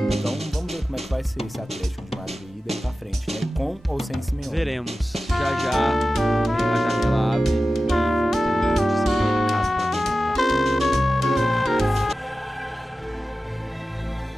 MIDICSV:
0, 0, Header, 1, 6, 480
1, 0, Start_track
1, 0, Key_signature, -2, "major"
1, 0, Tempo, 433526
1, 102, Time_signature, 3, 2, 24, 8
1, 13428, End_track
2, 0, Start_track
2, 0, Title_t, "Muted trumpet"
2, 0, Program_c, 0, 59
2, 5875, Note_on_c, 0, 65, 83
2, 6314, Note_off_c, 0, 65, 0
2, 6345, Note_on_c, 0, 69, 93
2, 6841, Note_on_c, 0, 67, 84
2, 6857, Note_off_c, 0, 69, 0
2, 7154, Note_off_c, 0, 67, 0
2, 7167, Note_on_c, 0, 65, 88
2, 8073, Note_off_c, 0, 65, 0
2, 8753, Note_on_c, 0, 65, 91
2, 9228, Note_on_c, 0, 69, 90
2, 9245, Note_off_c, 0, 65, 0
2, 9727, Note_on_c, 0, 67, 84
2, 9744, Note_off_c, 0, 69, 0
2, 10046, Note_on_c, 0, 66, 92
2, 10062, Note_off_c, 0, 67, 0
2, 10997, Note_on_c, 0, 68, 92
2, 11013, Note_off_c, 0, 66, 0
2, 11471, Note_off_c, 0, 68, 0
2, 11492, Note_on_c, 0, 72, 98
2, 11925, Note_off_c, 0, 72, 0
2, 11961, Note_on_c, 0, 73, 90
2, 12399, Note_off_c, 0, 73, 0
2, 12424, Note_on_c, 0, 73, 92
2, 12593, Note_on_c, 0, 72, 100
2, 12609, Note_off_c, 0, 73, 0
2, 12924, Note_on_c, 0, 70, 99
2, 12941, Note_off_c, 0, 72, 0
2, 13065, Note_off_c, 0, 70, 0
2, 13071, Note_on_c, 0, 68, 86
2, 13428, Note_off_c, 0, 68, 0
2, 13428, End_track
3, 0, Start_track
3, 0, Title_t, "Vibraphone"
3, 0, Program_c, 1, 11
3, 6338, Note_on_c, 1, 58, 57
3, 6342, Note_on_c, 1, 62, 47
3, 6344, Note_on_c, 1, 65, 49
3, 6347, Note_on_c, 1, 69, 49
3, 6347, Note_on_c, 1, 74, 59
3, 6630, Note_off_c, 1, 58, 0
3, 6632, Note_off_c, 1, 62, 0
3, 6633, Note_off_c, 1, 65, 0
3, 6635, Note_off_c, 1, 69, 0
3, 6635, Note_off_c, 1, 74, 0
3, 6809, Note_on_c, 1, 58, 64
3, 6812, Note_on_c, 1, 62, 56
3, 6817, Note_on_c, 1, 65, 60
3, 6821, Note_on_c, 1, 69, 54
3, 6823, Note_on_c, 1, 74, 77
3, 7106, Note_off_c, 1, 58, 0
3, 7108, Note_off_c, 1, 62, 0
3, 7110, Note_off_c, 1, 65, 0
3, 7112, Note_off_c, 1, 69, 0
3, 7113, Note_off_c, 1, 74, 0
3, 7285, Note_on_c, 1, 59, 60
3, 7287, Note_on_c, 1, 63, 48
3, 7291, Note_on_c, 1, 66, 54
3, 7292, Note_on_c, 1, 69, 50
3, 7296, Note_on_c, 1, 73, 69
3, 7584, Note_off_c, 1, 59, 0
3, 7586, Note_off_c, 1, 63, 0
3, 7587, Note_off_c, 1, 66, 0
3, 7588, Note_off_c, 1, 69, 0
3, 7590, Note_off_c, 1, 73, 0
3, 7614, Note_on_c, 1, 58, 53
3, 7616, Note_on_c, 1, 65, 48
3, 7617, Note_on_c, 1, 62, 51
3, 7623, Note_on_c, 1, 68, 53
3, 7626, Note_on_c, 1, 72, 58
3, 8035, Note_off_c, 1, 58, 0
3, 8036, Note_off_c, 1, 65, 0
3, 8037, Note_off_c, 1, 62, 0
3, 8040, Note_off_c, 1, 68, 0
3, 8041, Note_off_c, 1, 72, 0
3, 8096, Note_on_c, 1, 62, 58
3, 8100, Note_on_c, 1, 58, 57
3, 8103, Note_on_c, 1, 65, 61
3, 8108, Note_on_c, 1, 68, 67
3, 8110, Note_on_c, 1, 72, 72
3, 8706, Note_off_c, 1, 62, 0
3, 8709, Note_off_c, 1, 58, 0
3, 8710, Note_off_c, 1, 65, 0
3, 8712, Note_off_c, 1, 68, 0
3, 8714, Note_off_c, 1, 72, 0
3, 8723, Note_on_c, 1, 58, 60
3, 8731, Note_on_c, 1, 63, 57
3, 8735, Note_on_c, 1, 65, 56
3, 8735, Note_on_c, 1, 67, 62
3, 8738, Note_on_c, 1, 74, 71
3, 9472, Note_off_c, 1, 58, 0
3, 9476, Note_off_c, 1, 63, 0
3, 9478, Note_off_c, 1, 65, 0
3, 9478, Note_off_c, 1, 67, 0
3, 9480, Note_off_c, 1, 74, 0
3, 9541, Note_on_c, 1, 63, 57
3, 9543, Note_on_c, 1, 58, 67
3, 9545, Note_on_c, 1, 65, 60
3, 9547, Note_on_c, 1, 67, 66
3, 9550, Note_on_c, 1, 74, 82
3, 10149, Note_off_c, 1, 63, 0
3, 10150, Note_off_c, 1, 58, 0
3, 10151, Note_off_c, 1, 65, 0
3, 10152, Note_off_c, 1, 67, 0
3, 10154, Note_off_c, 1, 74, 0
3, 10177, Note_on_c, 1, 58, 58
3, 10181, Note_on_c, 1, 63, 59
3, 10185, Note_on_c, 1, 68, 54
3, 10186, Note_on_c, 1, 66, 56
3, 10189, Note_on_c, 1, 72, 73
3, 10471, Note_off_c, 1, 58, 0
3, 10473, Note_off_c, 1, 63, 0
3, 10475, Note_off_c, 1, 68, 0
3, 10476, Note_off_c, 1, 66, 0
3, 10477, Note_off_c, 1, 72, 0
3, 11462, Note_on_c, 1, 60, 73
3, 11469, Note_on_c, 1, 68, 64
3, 11470, Note_on_c, 1, 61, 62
3, 11470, Note_on_c, 1, 65, 62
3, 11478, Note_on_c, 1, 70, 77
3, 12067, Note_off_c, 1, 60, 0
3, 12071, Note_off_c, 1, 65, 0
3, 12071, Note_off_c, 1, 68, 0
3, 12072, Note_off_c, 1, 61, 0
3, 12076, Note_off_c, 1, 70, 0
3, 12418, Note_on_c, 1, 60, 60
3, 12422, Note_on_c, 1, 61, 56
3, 12427, Note_on_c, 1, 65, 67
3, 12432, Note_on_c, 1, 68, 59
3, 12437, Note_on_c, 1, 73, 73
3, 12561, Note_off_c, 1, 60, 0
3, 12563, Note_off_c, 1, 61, 0
3, 12566, Note_off_c, 1, 65, 0
3, 12568, Note_off_c, 1, 68, 0
3, 12571, Note_off_c, 1, 73, 0
3, 12899, Note_on_c, 1, 58, 66
3, 12899, Note_on_c, 1, 63, 65
3, 12905, Note_on_c, 1, 66, 61
3, 12908, Note_on_c, 1, 68, 64
3, 12913, Note_on_c, 1, 72, 81
3, 13041, Note_off_c, 1, 58, 0
3, 13041, Note_off_c, 1, 63, 0
3, 13044, Note_off_c, 1, 66, 0
3, 13045, Note_off_c, 1, 68, 0
3, 13048, Note_off_c, 1, 72, 0
3, 13428, End_track
4, 0, Start_track
4, 0, Title_t, "Upright bass"
4, 0, Program_c, 2, 32
4, 94, Note_on_c, 2, 44, 78
4, 411, Note_off_c, 2, 44, 0
4, 5857, Note_on_c, 2, 41, 80
4, 6324, Note_off_c, 2, 41, 0
4, 6338, Note_on_c, 2, 38, 82
4, 6805, Note_off_c, 2, 38, 0
4, 6811, Note_on_c, 2, 33, 87
4, 7282, Note_off_c, 2, 33, 0
4, 7293, Note_on_c, 2, 34, 79
4, 7763, Note_off_c, 2, 34, 0
4, 7772, Note_on_c, 2, 36, 85
4, 8243, Note_off_c, 2, 36, 0
4, 8261, Note_on_c, 2, 38, 95
4, 8728, Note_off_c, 2, 38, 0
4, 8738, Note_on_c, 2, 39, 83
4, 9206, Note_off_c, 2, 39, 0
4, 9220, Note_on_c, 2, 41, 87
4, 9687, Note_off_c, 2, 41, 0
4, 9694, Note_on_c, 2, 43, 91
4, 10164, Note_off_c, 2, 43, 0
4, 10179, Note_on_c, 2, 44, 84
4, 10646, Note_off_c, 2, 44, 0
4, 10656, Note_on_c, 2, 41, 88
4, 11124, Note_off_c, 2, 41, 0
4, 11138, Note_on_c, 2, 39, 80
4, 11440, Note_off_c, 2, 39, 0
4, 11616, Note_on_c, 2, 37, 72
4, 12083, Note_off_c, 2, 37, 0
4, 12093, Note_on_c, 2, 36, 80
4, 12561, Note_off_c, 2, 36, 0
4, 12572, Note_on_c, 2, 34, 89
4, 12876, Note_off_c, 2, 34, 0
4, 13058, Note_on_c, 2, 32, 83
4, 13358, Note_off_c, 2, 32, 0
4, 13428, End_track
5, 0, Start_track
5, 0, Title_t, "Muted upright bass strokes"
5, 11455, Note_on_c, 9, 29, 40
5, 11565, Note_off_c, 9, 29, 0
5, 12899, Note_on_c, 9, 29, 39
5, 13009, Note_off_c, 9, 29, 0
5, 13375, Note_on_c, 9, 29, 40
5, 13428, Note_off_c, 9, 29, 0
5, 13428, End_track
6, 0, Start_track
6, 0, Title_t, "Drums"
6, 115, Note_on_c, 9, 38, 94
6, 226, Note_off_c, 9, 38, 0
6, 274, Note_on_c, 9, 38, 75
6, 385, Note_off_c, 9, 38, 0
6, 429, Note_on_c, 9, 38, 41
6, 540, Note_off_c, 9, 38, 0
6, 585, Note_on_c, 9, 44, 56
6, 589, Note_on_c, 9, 36, 77
6, 695, Note_off_c, 9, 44, 0
6, 700, Note_off_c, 9, 36, 0
6, 749, Note_on_c, 9, 38, 40
6, 860, Note_off_c, 9, 38, 0
6, 908, Note_on_c, 9, 36, 61
6, 1019, Note_off_c, 9, 36, 0
6, 1067, Note_on_c, 9, 38, 43
6, 1178, Note_off_c, 9, 38, 0
6, 1227, Note_on_c, 9, 36, 68
6, 1337, Note_off_c, 9, 36, 0
6, 1386, Note_on_c, 9, 36, 62
6, 1497, Note_off_c, 9, 36, 0
6, 1544, Note_on_c, 9, 47, 89
6, 1655, Note_off_c, 9, 47, 0
6, 1711, Note_on_c, 9, 47, 76
6, 1822, Note_off_c, 9, 47, 0
6, 1875, Note_on_c, 9, 38, 49
6, 1986, Note_off_c, 9, 38, 0
6, 2027, Note_on_c, 9, 44, 50
6, 2030, Note_on_c, 9, 36, 76
6, 2138, Note_off_c, 9, 44, 0
6, 2141, Note_off_c, 9, 36, 0
6, 2192, Note_on_c, 9, 47, 45
6, 2303, Note_off_c, 9, 47, 0
6, 2350, Note_on_c, 9, 47, 93
6, 2460, Note_off_c, 9, 47, 0
6, 2507, Note_on_c, 9, 38, 47
6, 2618, Note_off_c, 9, 38, 0
6, 2983, Note_on_c, 9, 38, 100
6, 3094, Note_off_c, 9, 38, 0
6, 3146, Note_on_c, 9, 36, 68
6, 3256, Note_off_c, 9, 36, 0
6, 3465, Note_on_c, 9, 36, 72
6, 3465, Note_on_c, 9, 44, 61
6, 3575, Note_off_c, 9, 44, 0
6, 3576, Note_off_c, 9, 36, 0
6, 3628, Note_on_c, 9, 38, 80
6, 3739, Note_off_c, 9, 38, 0
6, 3786, Note_on_c, 9, 48, 84
6, 3896, Note_off_c, 9, 48, 0
6, 3942, Note_on_c, 9, 36, 68
6, 4053, Note_off_c, 9, 36, 0
6, 4262, Note_on_c, 9, 36, 73
6, 4373, Note_off_c, 9, 36, 0
6, 4422, Note_on_c, 9, 47, 95
6, 4533, Note_off_c, 9, 47, 0
6, 4579, Note_on_c, 9, 43, 83
6, 4690, Note_off_c, 9, 43, 0
6, 4739, Note_on_c, 9, 36, 74
6, 4849, Note_off_c, 9, 36, 0
6, 4893, Note_on_c, 9, 44, 51
6, 5004, Note_off_c, 9, 44, 0
6, 5060, Note_on_c, 9, 36, 67
6, 5170, Note_off_c, 9, 36, 0
6, 5221, Note_on_c, 9, 43, 32
6, 5331, Note_off_c, 9, 43, 0
6, 5380, Note_on_c, 9, 38, 43
6, 5491, Note_off_c, 9, 38, 0
6, 5540, Note_on_c, 9, 36, 69
6, 5651, Note_off_c, 9, 36, 0
6, 5698, Note_on_c, 9, 38, 93
6, 5808, Note_off_c, 9, 38, 0
6, 5860, Note_on_c, 9, 36, 68
6, 5860, Note_on_c, 9, 49, 65
6, 5971, Note_off_c, 9, 36, 0
6, 5971, Note_off_c, 9, 49, 0
6, 6020, Note_on_c, 9, 38, 25
6, 6131, Note_off_c, 9, 38, 0
6, 6178, Note_on_c, 9, 38, 41
6, 6289, Note_off_c, 9, 38, 0
6, 6330, Note_on_c, 9, 44, 61
6, 6330, Note_on_c, 9, 51, 59
6, 6441, Note_off_c, 9, 44, 0
6, 6441, Note_off_c, 9, 51, 0
6, 6654, Note_on_c, 9, 51, 41
6, 6765, Note_off_c, 9, 51, 0
6, 6814, Note_on_c, 9, 44, 42
6, 6814, Note_on_c, 9, 51, 66
6, 6925, Note_off_c, 9, 44, 0
6, 6925, Note_off_c, 9, 51, 0
6, 7138, Note_on_c, 9, 51, 38
6, 7249, Note_off_c, 9, 51, 0
6, 7298, Note_on_c, 9, 51, 55
6, 7409, Note_off_c, 9, 51, 0
6, 7463, Note_on_c, 9, 38, 21
6, 7573, Note_off_c, 9, 38, 0
6, 7622, Note_on_c, 9, 38, 40
6, 7733, Note_off_c, 9, 38, 0
6, 7774, Note_on_c, 9, 51, 59
6, 7885, Note_off_c, 9, 51, 0
6, 8255, Note_on_c, 9, 44, 49
6, 8255, Note_on_c, 9, 51, 53
6, 8366, Note_off_c, 9, 44, 0
6, 8366, Note_off_c, 9, 51, 0
6, 8585, Note_on_c, 9, 51, 39
6, 8695, Note_off_c, 9, 51, 0
6, 8738, Note_on_c, 9, 51, 54
6, 8849, Note_off_c, 9, 51, 0
6, 9218, Note_on_c, 9, 44, 51
6, 9218, Note_on_c, 9, 51, 64
6, 9329, Note_off_c, 9, 44, 0
6, 9329, Note_off_c, 9, 51, 0
6, 9548, Note_on_c, 9, 36, 44
6, 9659, Note_off_c, 9, 36, 0
6, 9700, Note_on_c, 9, 44, 57
6, 9700, Note_on_c, 9, 51, 58
6, 9811, Note_off_c, 9, 44, 0
6, 9811, Note_off_c, 9, 51, 0
6, 10029, Note_on_c, 9, 36, 70
6, 10029, Note_on_c, 9, 49, 69
6, 10140, Note_off_c, 9, 36, 0
6, 10140, Note_off_c, 9, 49, 0
6, 10505, Note_on_c, 9, 51, 61
6, 10616, Note_off_c, 9, 51, 0
6, 10661, Note_on_c, 9, 44, 50
6, 10772, Note_off_c, 9, 44, 0
6, 10826, Note_on_c, 9, 38, 26
6, 10937, Note_off_c, 9, 38, 0
6, 10984, Note_on_c, 9, 51, 37
6, 10987, Note_on_c, 9, 38, 42
6, 11095, Note_off_c, 9, 51, 0
6, 11098, Note_off_c, 9, 38, 0
6, 11135, Note_on_c, 9, 44, 54
6, 11135, Note_on_c, 9, 51, 65
6, 11246, Note_off_c, 9, 44, 0
6, 11246, Note_off_c, 9, 51, 0
6, 11461, Note_on_c, 9, 51, 44
6, 11572, Note_off_c, 9, 51, 0
6, 11619, Note_on_c, 9, 51, 57
6, 11730, Note_off_c, 9, 51, 0
6, 11787, Note_on_c, 9, 38, 28
6, 11898, Note_off_c, 9, 38, 0
6, 11949, Note_on_c, 9, 38, 44
6, 12060, Note_off_c, 9, 38, 0
6, 12102, Note_on_c, 9, 44, 62
6, 12102, Note_on_c, 9, 51, 58
6, 12212, Note_off_c, 9, 44, 0
6, 12212, Note_off_c, 9, 51, 0
6, 12422, Note_on_c, 9, 51, 61
6, 12533, Note_off_c, 9, 51, 0
6, 12580, Note_on_c, 9, 44, 59
6, 12691, Note_off_c, 9, 44, 0
6, 12903, Note_on_c, 9, 51, 38
6, 13014, Note_off_c, 9, 51, 0
6, 13057, Note_on_c, 9, 51, 64
6, 13168, Note_off_c, 9, 51, 0
6, 13226, Note_on_c, 9, 38, 28
6, 13336, Note_off_c, 9, 38, 0
6, 13382, Note_on_c, 9, 38, 42
6, 13428, Note_off_c, 9, 38, 0
6, 13428, End_track
0, 0, End_of_file